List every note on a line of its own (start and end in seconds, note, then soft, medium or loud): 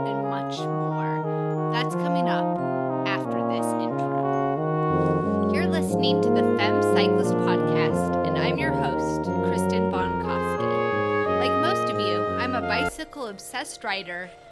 0.00 0.57 C#3 medium
0.00 0.22 A#4 medium
0.23 0.56 G#4 medium
0.57 1.22 D#3 medium
0.57 0.90 F#4 medium
0.91 1.26 A#4 medium
1.23 1.89 D#3 medium
1.23 1.56 G#4 medium
1.57 1.89 F#4 medium
1.90 2.56 F3 loud
1.90 2.23 F4 medium
2.24 2.55 D#4 medium
2.56 3.24 C3 medium
2.56 2.91 F4 medium
2.90 3.26 D#4 medium
3.25 3.93 A#2 medium
3.25 3.57 C#4 medium
3.57 3.90 D#4 medium
3.90 4.59 C#3 medium
3.90 4.22 F4 medium
4.23 4.56 F#4 medium
4.56 5.23 D#3 medium
4.56 5.60 F#4 medium
4.90 5.21 F2 medium
5.23 5.89 F#2 medium
5.23 5.58 G#3 medium
5.57 5.90 F#3 medium
5.89 6.56 G#2 medium
5.89 6.23 F3 medium
5.89 7.19 F4 medium
6.23 6.60 A#3 medium
6.57 7.23 G#2 medium
6.57 6.91 G#3 medium
6.92 7.27 F#3 medium
7.23 7.92 A#2 medium
7.23 7.57 F3 medium
7.23 7.92 D4 medium
7.58 7.90 D#3 medium
7.90 8.57 F2 medium
7.90 8.26 F3 medium
7.90 8.57 F4 medium
8.24 8.57 D#3 medium
8.58 9.24 D#2 medium
8.58 8.91 C#3 medium
8.58 9.24 A#4 medium
8.92 9.25 D#3 medium
9.25 9.91 F#2 medium
9.25 9.60 F3 medium
9.25 9.91 A#4 medium
9.58 9.92 F#3 medium
9.92 10.58 F2 medium
9.92 10.24 A#4 medium
10.24 12.28 G#4 medium
10.24 10.57 C5 medium
10.59 10.92 A#2 medium
10.59 11.28 C#5 medium
10.92 11.25 G#2 medium
11.26 11.62 F#2 medium
11.26 11.93 D#5 medium
11.60 11.95 A#2 medium
11.93 12.27 G#2 medium
11.93 12.59 D#5 medium
12.27 12.62 F#2 medium
12.60 12.89 F2 medium
12.60 12.89 A4 medium
12.60 12.89 F5 medium